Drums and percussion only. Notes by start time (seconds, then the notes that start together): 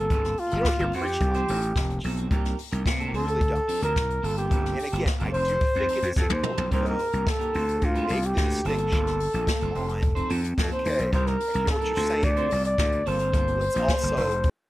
0.10 kick, closed hi-hat
0.24 snare, closed hi-hat
0.37 open hi-hat
0.51 closed hi-hat
0.65 kick, snare, closed hi-hat
0.79 closed hi-hat
0.93 open hi-hat
1.07 closed hi-hat
1.20 kick, closed hi-hat
1.34 closed hi-hat
1.48 open hi-hat
1.62 closed hi-hat
1.76 kick, snare, closed hi-hat
1.90 closed hi-hat
2.04 open hi-hat
2.17 closed hi-hat
2.31 kick, closed hi-hat
2.45 snare, closed hi-hat
2.58 open hi-hat
2.72 closed hi-hat
2.86 kick, snare, closed hi-hat
3.00 closed hi-hat
3.14 open hi-hat
3.28 closed hi-hat
3.41 kick, closed hi-hat
3.55 closed hi-hat
3.69 open hi-hat
3.82 closed hi-hat
3.96 kick, snare, closed hi-hat
4.10 closed hi-hat
4.24 open hi-hat
4.37 closed hi-hat
4.51 kick, closed hi-hat
4.66 snare, closed hi-hat
4.79 open hi-hat
4.93 closed hi-hat
5.06 kick, snare, closed hi-hat
5.20 closed hi-hat
5.34 open hi-hat
5.48 closed hi-hat
5.60 kick, closed hi-hat
5.75 closed hi-hat
5.88 open hi-hat
6.02 closed hi-hat
6.16 kick, snare
6.30 high tom
6.43 mid tom
6.58 floor tom
6.71 kick, closed hi-hat
6.86 closed hi-hat
6.99 open hi-hat
7.13 closed hi-hat
7.27 kick, snare, closed hi-hat
7.41 closed hi-hat
7.54 open hi-hat
7.68 closed hi-hat
7.81 kick, closed hi-hat
7.95 closed hi-hat
8.09 open hi-hat
8.23 closed hi-hat
8.37 kick, snare, closed hi-hat
8.51 closed hi-hat
8.65 open hi-hat
8.78 closed hi-hat
8.92 kick, closed hi-hat
9.07 snare, closed hi-hat
9.20 open hi-hat
9.34 closed hi-hat
9.47 kick, snare, closed hi-hat
9.61 closed hi-hat
9.75 open hi-hat
9.89 closed hi-hat
10.02 kick, closed hi-hat
10.16 closed hi-hat
10.30 open hi-hat
10.44 closed hi-hat
10.58 kick, snare, closed hi-hat
10.72 closed hi-hat
10.85 open hi-hat
10.99 closed hi-hat
11.13 kick, closed hi-hat
11.27 snare, closed hi-hat
11.40 open hi-hat
11.54 closed hi-hat
11.67 kick, snare, closed hi-hat
11.81 closed hi-hat
11.95 open hi-hat
12.09 closed hi-hat
12.22 kick, closed hi-hat
12.36 closed hi-hat
12.51 open hi-hat
12.64 closed hi-hat
12.78 kick, snare, closed hi-hat
12.92 closed hi-hat
13.06 open hi-hat
13.19 closed hi-hat
13.33 kick, closed hi-hat
13.47 closed hi-hat
13.61 open hi-hat
13.75 closed hi-hat
13.88 kick, snare, closed hi-hat
14.03 closed hi-hat
14.17 open hi-hat
14.31 closed hi-hat
14.43 kick, closed hi-hat